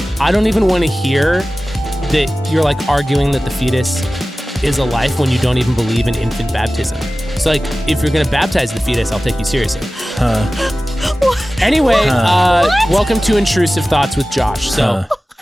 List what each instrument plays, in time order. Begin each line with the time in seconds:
Already playing: 808-style bass A1, ambient pad G3 C4 A4 B4, grand piano C4 E4 G4 B4
0.08 kick, snare
0.17 808-style bass A1, closed hi-hat, cabasa
0.25 snare
0.34 808-style bass G1, ambient pad F3 D5, kick, closed hi-hat
0.42 grand piano B3 E4 F4 A4, cabasa
0.51 kick, snare, closed hi-hat, cabasa
0.60 grand piano B3 E4 F4 A4, closed hi-hat
0.69 snare, closed hi-hat
0.86 808-style bass G2, grand piano B3 E4 F4 A4, vibraphone G5, closed hi-hat, cabasa
0.96 cabasa
1.04 closed hi-hat
1.14 snare
1.21 grand piano B3 E4 F4 B4, kick, closed hi-hat, cabasa
1.32 snare
1.40 808-style bass G1, snare, closed hi-hat
1.49 snare
1.57 snare, closed hi-hat, open hi-hat, cabasa
1.66 snare
1.74 808-style bass G1, vibraphone G5, kick, closed hi-hat
1.83 grand piano B3 E4 F4 A4, snare, cabasa
1.93 closed hi-hat, cabasa
2.00 grand piano B3 E4 F4 A4, snare
2.09 vibraphone F5, snare, closed hi-hat
2.26 808-style bass G2, grand piano B3 E4 F4 A4, closed hi-hat, cabasa
2.37 cabasa
2.44 vibraphone A5, closed hi-hat
2.55 snare
2.61 grand piano B3 E4 F4 B4, kick, closed hi-hat, cabasa
2.72 cabasa
2.79 vibraphone G5, snare, closed hi-hat
2.89 kick, snare
2.97 ambient pad F3 A3 D4 G4, closed hi-hat, cabasa
3.07 snare
3.14 808-style bass F1, vibraphone F5, kick, closed hi-hat
3.23 grand piano C4 D4 G4 A4, cabasa
3.33 kick, snare, closed hi-hat, cabasa
3.41 grand piano C4 D4 G4 A4, closed hi-hat
3.50 vibraphone E5, snare, closed hi-hat
3.67 808-style bass F2, grand piano C4 D4 G4 A4, vibraphone D5, closed hi-hat, cabasa
3.77 cabasa
3.85 closed hi-hat
3.95 snare
4.02 grand piano C4 D4 G4 C5, kick, snare, closed hi-hat, cabasa
4.12 snare, closed hi-hat
4.21 snare, closed hi-hat
4.31 snare
4.38 snare, closed hi-hat, cabasa
4.47 snare, closed hi-hat
4.55 808-style bass F1, kick, snare, closed hi-hat
4.64 grand piano C4 D4 G4 A4, snare, closed hi-hat, cabasa
4.73 kick, snare, closed hi-hat, cabasa
4.81 grand piano C4 D4 G4 A4, snare
4.91 snare, closed hi-hat
5.01 snare, closed hi-hat
5.07 808-style bass F2, grand piano C4 D4 G4 A4, snare, closed hi-hat, cabasa
5.17 closed hi-hat, cabasa
5.26 snare, closed hi-hat
5.31 snare, closed hi-hat
5.35 snare, closed hi-hat
5.39 snare, closed hi-hat
5.43 kick, closed hi-hat, cabasa
5.50 808-style bass C2, grand piano C4 D4 G4, cabasa
5.55 grand piano A4
5.61 snare, closed hi-hat
5.70 kick, snare
5.78 snare, closed hi-hat, cabasa
5.87 snare, closed hi-hat
5.96 808-style bass D1, ambient pad F3 C4 A4, vibraphone E5, kick, closed hi-hat
6.04 grand piano C4 E4 F4 A4, cabasa
6.13 kick, snare, closed hi-hat, cabasa
6.22 grand piano C4 E4 F4 A4, closed hi-hat
6.31 vibraphone F5, snare, closed hi-hat
6.48 808-style bass D2, grand piano C4 E4 F4 A4, closed hi-hat, cabasa
6.58 cabasa
6.67 vibraphone E5, closed hi-hat
6.76 snare
6.83 grand piano C4 E4 F4 B4, kick, closed hi-hat, cabasa
6.93 snare
7.01 808-style bass D1, vibraphone C5, snare, closed hi-hat
7.11 snare
7.19 snare, closed hi-hat, open hi-hat, cabasa
7.28 snare
7.37 808-style bass D1, vibraphone D5, kick, closed hi-hat
7.45 grand piano C4 E4 F4 A4, snare, cabasa
7.54 closed hi-hat, cabasa
7.62 grand piano C4 E4 F4 A4, snare
7.71 vibraphone E5, snare, closed hi-hat
7.88 808-style bass D2, grand piano C4 E4 F4 A4, closed hi-hat, cabasa
7.98 cabasa
8.06 vibraphone D5, closed hi-hat
8.15 snare
8.23 grand piano C4 E4 F4 B4, kick, closed hi-hat, cabasa
8.33 cabasa
8.42 vibraphone E5, snare, closed hi-hat
8.51 kick, snare
8.59 closed hi-hat, cabasa
8.68 snare
8.77 808-style bass A1, ambient pad G3 A4 B4, kick, closed hi-hat
8.84 grand piano C4 E4 G4 B4, cabasa
8.93 kick, snare, closed hi-hat, cabasa
9.02 grand piano C4 E4 G4 B4, closed hi-hat
9.12 snare, closed hi-hat
9.28 808-style bass E1, grand piano C4 E4 G4 B4, closed hi-hat, cabasa
9.38 cabasa
9.47 closed hi-hat
9.56 snare
9.63 grand piano C4 E4 G4 C5, kick, closed hi-hat, cabasa
9.73 snare
9.82 snare, closed hi-hat
9.92 snare
10.00 snare, closed hi-hat, open hi-hat, cabasa
10.08 snare
10.17 808-style bass A1, kick, closed hi-hat
10.25 grand piano C4 E4 G4 B4, snare, cabasa
10.35 snare, closed hi-hat, cabasa
10.42 grand piano C4 E4 G4 B4, closed hi-hat
10.52 snare, closed hi-hat
10.69 808-style bass E1, grand piano C4 E4 G4 B4, closed hi-hat, cabasa
10.71 closed hi-hat
10.79 cabasa
10.87 closed hi-hat
10.96 snare
11.03 808-style bass A1, grand piano C4 E4 G4 C5, kick, closed hi-hat, cabasa
11.14 cabasa
11.22 snare, closed hi-hat
11.31 kick, snare
11.40 808-style bass A1, closed hi-hat, cabasa
11.49 snare
11.57 808-style bass G1, ambient pad F3 B3 D5, kick, closed hi-hat
11.66 grand piano B3 E4 F4 A4, cabasa
11.75 kick, snare, closed hi-hat, cabasa
11.83 grand piano B3 E4 F4 A4, closed hi-hat
11.92 snare, closed hi-hat
12.09 808-style bass G2, grand piano B3 E4 F4 A4, vibraphone G5, closed hi-hat, cabasa
12.19 cabasa
12.28 closed hi-hat
12.37 snare
12.45 grand piano B3 E4 F4 B4, kick, closed hi-hat, cabasa
12.55 snare
12.62 808-style bass G1, snare, closed hi-hat
12.72 snare
12.80 snare, closed hi-hat, open hi-hat, cabasa
12.90 snare
12.98 808-style bass G1, vibraphone G5, kick, closed hi-hat
13.06 grand piano B3 E4 F4 A4, snare, cabasa
13.15 closed hi-hat, cabasa
13.23 grand piano B3 E4 F4 A4, snare
13.33 vibraphone F5, snare, closed hi-hat
13.49 808-style bass G2, grand piano B3 E4 F4 A4, closed hi-hat, cabasa
13.59 cabasa
13.68 vibraphone A5, closed hi-hat
13.77 snare
13.84 grand piano B3 E4 F4 B4, vibraphone G5, kick, closed hi-hat, cabasa
13.94 cabasa
14.03 snare, closed hi-hat
14.12 kick, snare
14.20 ambient pad G3 D4 F4, vibraphone A5, closed hi-hat, cabasa
14.30 snare
14.38 808-style bass F1, kick, closed hi-hat
14.46 grand piano C4 D4 G4 A4, cabasa
14.55 kick, snare, closed hi-hat, cabasa
14.64 grand piano C4 D4 G4 A4, closed hi-hat
14.73 snare, closed hi-hat